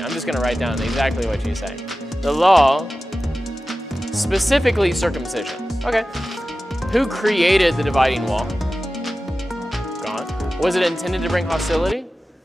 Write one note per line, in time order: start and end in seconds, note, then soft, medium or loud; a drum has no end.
0.00 1.41 A#3 medium
0.00 1.41 G#4 medium
0.00 4.99 C#5 medium
0.00 closed hi-hat soft
0.07 0.15 A#3 medium
0.07 clap loud
0.07 closed hi-hat soft
0.10 closed hi-hat medium
0.14 closed hi-hat soft
0.18 closed hi-hat soft
0.21 closed hi-hat soft
0.33 0.37 A#3 loud
0.33 kick loud
0.33 closed hi-hat medium
0.36 closed hi-hat medium
0.40 closed hi-hat medium
0.44 closed hi-hat medium
0.44 struck metal soft
0.46 closed hi-hat soft
0.46 struck metal soft
0.48 struck metal soft
0.51 closed hi-hat soft
0.51 struck metal soft
0.53 0.72 D#2 medium
0.53 0.65 A#3 medium
0.53 closed hi-hat medium
0.53 struck metal soft
0.66 0.71 A#3 medium
0.66 kick medium
0.66 closed hi-hat soft
0.69 kick medium
0.72 kick medium
0.72 closed hi-hat soft
0.75 0.99 F1 medium
0.75 kick medium
0.75 clap medium
0.75 closed hi-hat loud
0.77 kick medium
0.80 kick loud
0.80 clap medium
0.80 closed hi-hat soft
0.83 kick loud
0.83 clap medium
0.86 0.93 A#3 loud
0.86 kick loud
0.86 clap medium
0.89 clap medium
0.89 closed hi-hat medium
0.89 struck metal soft
0.91 clap medium
0.94 clap loud
0.97 1.16 C#2 loud
0.97 clap loud
0.97 closed hi-hat medium
1.11 1.21 A#3 medium
1.11 kick loud
1.11 closed hi-hat soft
1.15 closed hi-hat soft
1.18 1.39 A#1 medium
1.18 1.27 A#3 medium
1.18 closed hi-hat soft
1.22 closed hi-hat loud
1.22 struck metal soft
1.33 kick loud
1.33 struck metal soft
1.45 1.53 D#2 loud
1.45 1.49 A#3 loud
1.45 4.99 D#4 medium
1.45 4.99 F#5 medium
1.45 kick loud
1.45 closed hi-hat medium
1.56 struck metal medium
1.67 1.77 A#3 medium
1.67 closed hi-hat loud
1.78 1.83 A#3 medium
1.78 closed hi-hat medium
1.78 struck metal soft
1.89 clap loud
1.89 closed hi-hat medium
2.01 2.05 A#3 loud
2.01 closed hi-hat soft
2.12 kick loud
2.12 closed hi-hat medium
2.23 2.33 A#3 medium
2.23 closed hi-hat soft
2.23 struck metal medium
2.25 closed hi-hat soft
2.27 closed hi-hat soft
2.30 closed hi-hat soft
2.32 closed hi-hat soft
2.34 2.39 A#3 medium
2.34 closed hi-hat medium
2.37 closed hi-hat soft
2.40 closed hi-hat soft
2.43 closed hi-hat soft
2.45 closed hi-hat soft
2.48 closed hi-hat soft
2.51 closed hi-hat soft
2.54 clap loud
2.54 closed hi-hat soft
2.57 2.65 C#2 medium
2.57 2.61 A#3 loud
2.57 closed hi-hat medium
2.57 struck metal medium
2.64 closed hi-hat medium
2.64 struck metal soft
2.71 struck metal soft
2.79 2.89 A#3 medium
2.79 closed hi-hat medium
2.90 2.95 A#3 medium
2.90 struck metal medium
3.01 closed hi-hat loud
3.12 3.17 A#3 loud
3.12 kick loud
3.12 closed hi-hat medium
3.12 struck metal soft
3.24 3.32 D#2 loud
3.24 kick loud
3.24 closed hi-hat medium
3.35 3.45 A#3 medium
3.35 closed hi-hat soft
3.35 struck metal soft
3.46 3.51 A#3 medium
3.46 closed hi-hat medium
3.57 closed hi-hat medium
3.68 3.73 A#3 loud
3.68 clap loud
3.68 closed hi-hat medium
3.80 closed hi-hat soft
3.91 4.01 A#3 medium
3.91 kick loud
3.91 closed hi-hat soft
3.93 kick loud
3.95 kick medium
3.95 closed hi-hat soft
3.98 kick medium
4.00 4.07 A#3 medium
4.00 kick medium
4.00 closed hi-hat medium
4.00 struck metal soft
4.08 closed hi-hat medium
4.13 4.30 G#2 medium
4.13 closed hi-hat medium
4.24 4.29 A#3 loud
4.24 kick loud
4.24 closed hi-hat soft
4.36 4.60 A#1 medium
4.36 clap loud
4.36 closed hi-hat medium
4.47 4.57 A#3 loud
4.47 closed hi-hat medium
4.47 struck metal soft
4.58 4.71 F#2 loud
4.58 4.69 C4 loud
4.69 4.78 D#2 medium
4.69 kick loud
4.69 closed hi-hat soft
4.73 kick loud
4.77 4.97 D#2 medium
4.77 4.88 A#4 medium
4.77 kick medium
4.77 struck metal soft
4.86 struck metal soft
4.92 5.02 A#3 loud
4.92 kick loud
4.92 closed hi-hat medium
4.92 struck metal soft
4.97 struck metal soft
5.03 5.11 F#2 loud
5.03 8.57 F#3 medium
5.03 5.13 A#3 medium
5.03 5.09 A#4 loud
5.03 10.36 A#4 medium
5.03 8.57 F5 medium
5.03 kick loud
5.03 closed hi-hat medium
5.14 5.19 A#3 medium
5.14 closed hi-hat soft
5.14 struck metal soft
5.20 closed hi-hat soft
5.25 5.67 F#4 medium
5.25 closed hi-hat medium
5.31 closed hi-hat soft
5.36 5.44 D#4 medium
5.36 closed hi-hat soft
5.36 struck metal soft
5.39 closed hi-hat soft
5.42 closed hi-hat soft
5.45 clap loud
5.45 closed hi-hat soft
5.48 closed hi-hat medium
5.50 closed hi-hat soft
5.53 closed hi-hat soft
5.56 closed hi-hat soft
5.59 5.69 A#3 medium
5.59 closed hi-hat soft
5.70 5.75 A#3 medium
5.70 kick loud
5.70 open hi-hat medium
5.81 struck metal medium
5.92 6.00 D#4 medium
5.92 6.34 G#4 loud
5.92 closed hi-hat medium
5.98 closed hi-hat soft
6.15 6.23 C#2 medium
6.15 6.25 A#3 medium
6.15 clap loud
6.15 open hi-hat medium
6.15 struck metal soft
6.18 struck metal soft
6.20 clap medium
6.20 struck metal soft
6.23 closed hi-hat medium
6.23 struck metal soft
6.26 6.31 A#3 medium
6.26 struck metal soft
6.29 clap medium
6.29 struck metal soft
6.32 struck metal soft
6.34 6.79 A#4 loud
6.34 closed hi-hat soft
6.34 struck metal medium
6.48 6.56 D#4 medium
6.48 closed hi-hat soft
6.48 struck metal medium
6.59 closed hi-hat loud
6.71 6.81 A#3 medium
6.71 kick loud
6.71 closed hi-hat soft
6.71 struck metal soft
6.74 closed hi-hat soft
6.78 closed hi-hat soft
6.82 6.90 F#2 loud
6.82 6.87 A#3 medium
6.82 7.26 C5 loud
6.82 kick loud
6.82 closed hi-hat soft
6.93 closed hi-hat soft
6.93 struck metal medium
7.04 7.12 D#4 medium
7.04 closed hi-hat medium
7.15 closed hi-hat medium
7.15 struck metal soft
7.27 7.37 A#3 medium
7.27 7.49 A#4 loud
7.27 clap loud
7.27 closed hi-hat medium
7.38 7.42 A#3 medium
7.38 closed hi-hat soft
7.49 7.95 G#4 loud
7.49 kick loud
7.49 open hi-hat medium
7.60 7.68 D#4 medium
7.60 closed hi-hat soft
7.60 struck metal medium
7.71 7.88 A#2 medium
7.71 open hi-hat medium
7.83 7.93 A#3 medium
7.83 kick loud
7.83 closed hi-hat soft
7.90 8.16 C#2 medium
7.90 7.98 A#3 medium
7.90 8.15 F#4 loud
7.90 kick medium
7.90 closed hi-hat medium
7.98 kick medium
8.05 closed hi-hat medium
8.05 struck metal soft
8.16 8.33 A#2 loud
8.16 8.24 D#4 medium
8.16 8.47 F4 loud
8.16 closed hi-hat soft
8.27 kick loud
8.27 open hi-hat medium
8.39 8.55 F#2 medium
8.39 8.49 A#3 medium
8.39 closed hi-hat medium
8.39 struck metal soft
8.50 8.54 A#3 medium
8.50 kick loud
8.50 closed hi-hat soft
8.50 struck metal soft
8.61 8.69 C#2 loud
8.61 11.92 C#4 medium
8.61 8.84 D#4 loud
8.61 11.92 E5 medium
8.61 kick loud
8.61 closed hi-hat medium
8.72 8.80 D#4 medium
8.72 closed hi-hat soft
8.72 struck metal medium
8.83 9.47 C#4 medium
8.83 closed hi-hat medium
8.95 9.05 A#3 medium
8.95 closed hi-hat medium
8.95 struck metal soft
9.06 9.10 A#3 medium
9.06 clap loud
9.06 closed hi-hat medium
9.17 closed hi-hat soft
9.28 9.36 D#4 medium
9.28 kick loud
9.39 closed hi-hat medium
9.39 struck metal medium
9.51 9.61 A#3 medium
9.51 9.71 A#4 loud
9.51 closed hi-hat medium
9.62 9.66 A#3 medium
9.62 closed hi-hat soft
9.73 9.81 A#1 medium
9.73 10.19 G#4 loud
9.73 clap loud
9.73 struck metal medium
9.84 9.92 D#4 medium
9.84 closed hi-hat soft
9.88 closed hi-hat soft
9.92 closed hi-hat soft
9.95 closed hi-hat medium
9.99 closed hi-hat soft
10.03 closed hi-hat soft
10.06 10.17 A#3 medium
10.06 closed hi-hat soft
10.06 struck metal medium
10.14 10.59 F#4 loud
10.14 closed hi-hat soft
10.18 10.22 A#3 medium
10.18 closed hi-hat medium
10.21 closed hi-hat soft
10.25 kick loud
10.25 closed hi-hat soft
10.29 closed hi-hat soft
10.29 struck metal soft
10.40 10.48 C#2 loud
10.40 10.48 D#4 medium
10.40 11.92 C5 medium
10.40 kick loud
10.40 closed hi-hat medium
10.51 closed hi-hat soft
10.51 struck metal medium
10.62 10.72 A#3 medium
10.62 11.32 E4 medium
10.62 closed hi-hat medium
10.74 10.78 A#3 medium
10.74 closed hi-hat medium
10.74 struck metal soft
10.85 clap loud
10.85 closed hi-hat medium
10.96 11.04 D#4 medium
10.96 closed hi-hat soft
11.07 kick loud
11.07 open hi-hat medium
11.18 11.28 A#3 medium
11.18 struck metal soft
11.26 11.46 F#2 medium
11.26 11.34 A#3 medium
11.26 11.36 G#4 medium
11.26 snare medium
11.26 open hi-hat medium
11.26 struck metal soft
11.33 struck metal soft
11.41 closed hi-hat soft
11.50 11.92 G#1 medium
11.50 11.60 A#2 medium
11.50 11.92 A#4 medium
11.50 snare medium
11.50 clap soft
11.50 closed hi-hat medium
11.55 clap medium
11.58 snare medium
11.58 clap medium
11.60 clap medium
11.63 clap medium
11.63 closed hi-hat medium
11.66 clap medium
11.69 clap medium
11.72 11.79 A#3 loud
11.72 snare medium
11.72 clap loud
11.72 closed hi-hat medium
11.86 11.92 A#4 medium
11.86 open hi-hat medium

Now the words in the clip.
I'm just going to write down exactly what you say. The law, specifically circumcision. Okay. Who created the dividing wall? God. Was it intended to bring hostility?